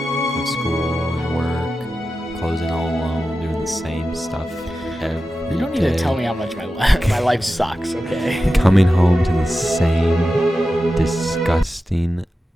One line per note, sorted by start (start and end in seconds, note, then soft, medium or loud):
0.00 0.56 C#3 soft
0.00 0.57 B3 soft
0.00 0.57 C#4 soft
0.00 0.57 G#4 soft
0.00 0.56 B4 soft
0.00 1.19 C#6 medium
0.56 1.83 B2 soft
0.56 1.16 A3 soft
0.56 1.16 D#4 soft
0.56 1.16 B4 soft
0.56 1.16 C#5 soft
1.19 1.86 B3 soft
1.19 1.86 C#4 soft
1.19 1.86 A4 soft
1.19 1.85 B4 soft
1.19 1.83 F#5 medium
1.84 6.94 E2 soft
1.84 2.49 G#3 soft
1.84 2.49 E4 soft
1.84 2.50 B4 soft
1.84 3.16 F#5 medium
2.53 3.19 B3 soft
2.53 3.19 G#4 soft
2.53 3.20 G#4 soft
2.53 3.20 E5 soft
3.18 3.85 G#3 soft
3.18 3.85 E4 soft
3.18 3.82 A4 soft
3.18 6.50 E5 soft
3.85 4.51 B3 soft
3.85 4.51 G#4 soft
3.85 5.18 B4 soft
4.51 5.14 G#3 soft
4.51 5.14 E4 soft
5.18 5.84 B3 soft
5.18 5.84 G#4 soft
5.18 7.11 C#5 soft
5.84 6.51 G#3 soft
5.84 6.51 E4 soft
6.51 7.16 B3 soft
6.51 7.15 G#4 soft
7.15 8.21 E2 medium
7.76 8.91 B3 soft
7.76 8.31 E4 medium
7.76 8.91 B4 medium
7.76 8.90 E5 soft
8.35 9.37 E2 medium
8.35 9.51 F#4 medium
8.92 10.06 B3 medium
8.92 10.06 B4 medium
8.92 10.05 E5 medium
9.50 10.51 E2 medium
9.50 11.20 G#4 medium
9.50 10.04 E5 medium
10.06 11.18 B3 medium
10.06 11.18 B4 medium
10.06 10.64 C#5 medium
10.06 11.17 E5 medium
10.64 11.63 E2 medium
10.64 11.63 B4 medium
11.18 11.63 B3 medium
11.18 11.63 B4 medium
11.18 11.63 E5 medium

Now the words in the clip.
of school and work, closing all alone, doing the same stuff every You don't need to tell me how much my life my life sucks. Okay. Coming home to the same disgusting